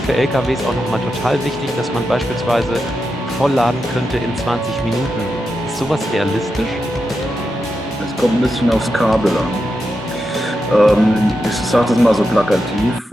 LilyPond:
<<
  \new Staff \with { instrumentName = "Soft synth lead" } { \time 4/4 \key b \mixolydian \tempo 4 = 111 cis''4 b'4 gis'4 a'4 | b'4 cis''2~ cis''8 r8 | cis''4 b'4 gis'4 a'4 | b'4 cis''2~ cis''8 r8 |
cis''4 b'4 cis''2 | fis''2 fis''4. r8 | }
  \new Staff \with { instrumentName = "Overdriven electric guitar" } { \time 4/4 \key b \mixolydian <b, dis fis b dis' a'>8 <fis b dis' a'>8 <fis b dis' a'>8 <fis b dis' a'>8 <b, dis fis b dis' a'>4 <fis b dis' a'>8 <fis b dis' a'>8 | <b, dis fis b dis' a'>8 <fis b dis' a'>8 <fis b dis' a'>8 <fis b dis' a'>8 <b, dis fis b dis' a'>4 <fis b dis' a'>8 <fis b dis' a'>8 | <a, e a cis' e' a'>8 <a cis' e' a'>8 <a cis' e' a'>8 <a cis' e' a'>8 <a, e a cis' e' a'>4 <a cis' e' a'>8 <a cis' e' a'>8 | <cis gis cis' e' gis'>8 <cis' e' gis'>8 <gis cis' e' gis'>8 <cis' e' gis'>8 <cis gis cis' e' gis'>4 <gis cis' e' gis'>8 <cis' e' gis'>8 |
<b, dis fis b dis' a'>8 <fis b dis' a'>8 <fis b dis' a'>8 <fis b dis' a'>8 <b, dis fis b dis' a'>4 <fis b dis' a'>8 <fis b dis' a'>8 | <b, dis fis b dis' a'>8 <fis b dis' a'>8 <fis b dis' a'>8 <fis b dis' a'>8 <b, dis fis b dis' a'>4 <fis b dis' a'>8 <fis b dis' a'>8 | }
  \new Staff \with { instrumentName = "Distorted electric guitar" } { \clef bass \time 4/4 \key b \mixolydian <b, fis b>8 <fis b>8 <b, fis b>8 <fis b>8 <b, fis b>8 <fis b>8 <b, fis b>8 <fis b>8 | <b, fis b>8 <fis b>8 <b, fis b>8 <fis b>8 <b, fis b>8 <fis b>8 <b, fis b>8 <fis b>8 | <a, e a>8 <e a>8 <a, e a>8 <e a>8 <a, e a>8 <e a>8 <a, e a>8 <e a>8 | <cis gis cis'>8 <gis cis'>8 <cis gis cis'>8 <gis cis'>8 <cis gis cis'>8 <gis cis'>8 <cis gis cis'>8 <gis cis'>8 |
<b, fis b>8 <fis b>8 <b, fis b>8 <fis b>8 <b, fis b>8 <fis b>8 <b, fis b>8 <fis b>8 | <b, fis b>8 <fis b>8 <b, fis b>8 <fis b>8 <b, fis b>8 <fis b>8 <b, fis b>8 <fis b>8 | }
  \new Staff \with { instrumentName = "Fingered electric bass" } { \clef bass \time 4/4 \key b \mixolydian b,,8 b,,8 b,,8 b,,8 b,,8 a,,8 b,8 b,,8 | b,,4 b,,4 b,,8 b,,8 b,,8 b,,8 | a,,8 a,,8 a,,8 a,,8 a,,8 fis,,8 a,8 dis,8 | cis,4 cis,4 cis,8 cis,8 cis,8 cis,8 |
b,,8 b,,8 b,,8 b,,8 b,,8 a,,8 b,8 b,,8 | b,,4 b,,4 b,,8 b,,8 b,,8 b,,8 | }
  \new DrumStaff \with { instrumentName = "Drums" } \drummode { \time 4/4 <hh bd>8 hh16 bd16 <hh sn>16 bd16 hh8 hh16 sn16 hh8 <hh sn>8 hh8 | <hh bd>8 hh16 bd16 <hh sn>16 bd16 hh8 hh16 sn16 hh8 <hh sn>8 <hh bd>8 | <hh bd>8 hh16 bd16 <hh sn>16 bd16 hh8 hh8 hh8 <hh sn>8 hh8 | <hh bd>8 hh16 bd16 <hh sn>16 bd16 hh8 hh8 hh8 <hh sn>8 <hh bd>8 |
<hh bd>8 hh16 bd16 <hh sn>16 bd16 hh8 hh8 hh8 <hh sn>8 hh8 | <hh bd>8 hh16 bd16 <hh sn>16 bd16 hh8 hh16 sn16 hh8 <hh sn>8 <hh bd>8 | }
>>